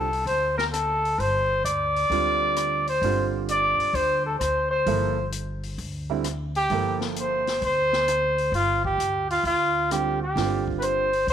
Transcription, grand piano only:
2.10 2.81 D3 medium
2.10 2.82 G3 medium
2.10 2.82 C4 medium
2.10 2.82 F4 medium
3.03 4.32 D3 medium
3.03 4.32 G3 medium
3.03 4.32 C4 medium
3.03 4.33 F4 medium
4.87 5.15 F3 medium
4.87 5.15 A#3 medium
4.87 5.15 E4 medium
4.87 5.15 A4 medium
6.10 6.23 D3 medium
6.10 6.23 G3 medium
6.10 6.23 C4 medium
6.10 6.23 E4 medium
6.71 7.41 F3 medium
6.71 7.41 A#3 medium
6.71 7.42 E4 medium
6.71 7.42 A4 medium
9.91 10.18 D3 soft
9.91 10.19 G3 soft
9.91 10.19 C4 soft
9.91 10.19 F4 medium
10.37 11.07 D3 medium
10.37 11.07 G3 medium
10.37 11.07 C4 medium
10.37 11.08 F4 medium

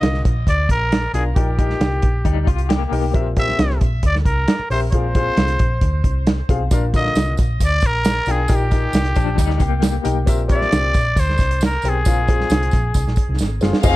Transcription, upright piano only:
0.00 0.21 A#2 medium
0.00 0.27 D3 medium
0.00 0.27 F4 medium
0.00 0.27 A#4 medium
0.00 0.27 F5 medium
1.14 1.26 D4 medium
1.14 1.26 F4 medium
1.14 1.26 A#4 medium
1.14 1.26 F5 medium
1.36 1.99 A#2 medium
1.36 1.47 D#4 medium
1.36 1.48 G4 medium
1.36 1.48 A#4 medium
1.36 1.48 G5 medium
1.58 2.04 D#4 medium
1.58 2.04 G4 medium
1.58 2.04 A#4 medium
1.58 2.05 G5 medium
2.91 3.03 D#4 medium
2.91 3.03 G4 medium
2.91 3.04 A#4 medium
2.91 3.04 G5 medium
3.14 3.77 A#2 medium
3.14 3.26 C4 medium
3.14 3.26 G4 medium
3.14 3.26 A#4 medium
3.14 3.26 E5 medium
3.37 3.83 C4 medium
3.37 3.83 G4 medium
3.37 3.83 A#4 medium
3.37 3.83 E5 medium
4.71 4.82 C4 medium
4.71 4.83 G4 medium
4.71 4.83 A#4 medium
4.71 4.83 E5 medium
4.93 5.56 A#2 medium
4.93 5.04 C4 medium
4.93 5.04 F4 medium
4.93 5.05 G#4 medium
4.93 5.05 F5 medium
5.16 5.61 C4 medium
5.16 5.61 F4 medium
5.16 5.62 G#4 medium
5.16 5.62 F5 medium
6.49 6.61 C4 medium
6.49 6.61 F4 medium
6.49 6.61 G#4 medium
6.49 6.61 F5 medium
6.72 7.35 A#2 medium
6.72 6.83 D4 medium
6.72 6.83 F4 medium
6.72 6.84 A#4 medium
6.72 6.83 F5 medium
6.94 7.40 D3 medium
6.94 7.40 F4 medium
6.94 7.40 A#4 medium
6.94 7.40 F5 medium
8.27 8.39 D4 medium
8.27 8.39 F4 medium
8.27 8.39 A#4 medium
8.27 8.39 G5 medium
8.48 9.12 A#2 medium
8.48 8.60 D#4 medium
8.48 8.61 G4 medium
8.48 8.61 A#4 medium
8.48 8.61 G5 medium
8.70 9.17 D#4 medium
8.70 9.18 G4 medium
8.70 9.17 A#4 medium
8.70 9.18 G5 medium
10.04 10.16 D#4 medium
10.04 10.16 G4 medium
10.04 10.16 A#4 medium
10.04 10.17 G5 medium
10.26 10.90 A#2 medium
10.26 10.39 C4 medium
10.26 10.39 G4 medium
10.26 10.39 A#4 medium
10.26 10.39 E5 medium
10.48 10.95 C4 medium
10.48 10.95 G4 medium
10.48 10.95 A#4 medium
10.48 10.55 D5 medium
10.55 10.98 E5 medium
11.84 11.96 C4 medium
11.84 11.96 G4 medium
11.84 11.96 A#4 medium
11.84 11.96 G5 medium
12.06 12.69 A#2 medium
12.06 12.18 C4 medium
12.06 12.18 F4 medium
12.06 12.18 G#4 medium
12.06 12.18 F5 medium
12.29 12.74 C4 medium
12.29 12.74 F4 medium
12.29 12.75 G#4 medium
12.29 12.75 F5 medium
13.61 13.73 C4 medium
13.61 13.73 F4 medium
13.61 13.74 G#4 medium
13.61 13.74 F5 medium
13.84 13.96 C4 medium
13.84 13.96 D#4 medium
13.84 13.96 F4 medium
13.84 13.96 G#4 medium
13.84 13.96 D#5 loud

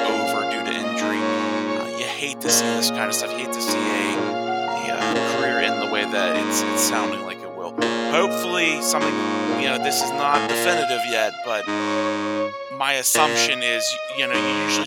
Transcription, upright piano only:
0.00 2.41 A#2 medium
0.00 2.43 A#3 medium
0.00 2.44 C#4 medium
0.00 2.45 G#4 medium
0.00 2.46 C#5 medium
0.00 2.49 G#5 medium
2.44 4.09 A#2 medium
2.44 4.10 A#3 medium
2.49 4.11 F4 medium
2.49 4.13 G#4 medium
2.53 4.14 C#5 medium
4.14 5.09 A#2 medium
4.14 5.11 A#3 medium
4.14 5.15 F4 medium
4.14 5.15 G#4 medium
4.18 5.16 C#5 medium
4.47 4.66 F#5 medium
4.68 4.99 A#5 medium
4.99 5.31 G#5 medium
5.10 7.75 A#2 medium
5.10 7.76 A#3 medium
5.15 7.77 C#4 medium
5.15 7.78 G#4 medium
5.19 7.79 C#5 medium
7.78 9.43 A#2 medium
7.78 9.44 A#3 medium
7.82 9.45 F4 medium
7.82 9.46 G#4 medium
7.86 9.47 C#5 medium
9.47 10.47 A#2 medium
9.47 10.48 A#3 medium
9.47 10.48 F4 medium
9.47 10.49 G#4 medium
9.51 10.49 C#5 medium
9.81 9.99 F#5 medium
10.01 10.32 A#5 medium
10.32 10.46 G#5 medium

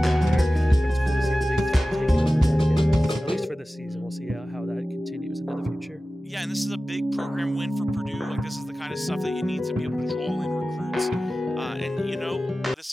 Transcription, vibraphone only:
0.00 0.04 F#4 loud
0.00 0.14 F#4 loud
0.00 0.74 B4 medium
0.00 0.74 G#5 loud
0.37 0.54 A#4 loud
0.70 0.88 G#4 loud
1.06 1.22 G4 loud
1.74 1.91 C5 medium
2.08 2.25 G#5 loud
2.43 2.59 G#4 medium
2.60 2.76 G#4 medium
2.77 2.86 C5 medium
3.11 3.27 G#4 medium
3.28 3.44 A#4 medium
8.90 9.06 G#4 medium
9.25 9.41 F#4 medium
9.92 10.08 B4 medium
10.27 10.43 G#5 medium
10.61 10.76 G#5 medium
10.77 10.87 G#5 medium
10.94 11.04 F#4 medium
11.28 11.45 A#4 medium
11.62 11.79 G#4 medium
11.97 12.13 G4 medium
12.66 12.74 C5 medium

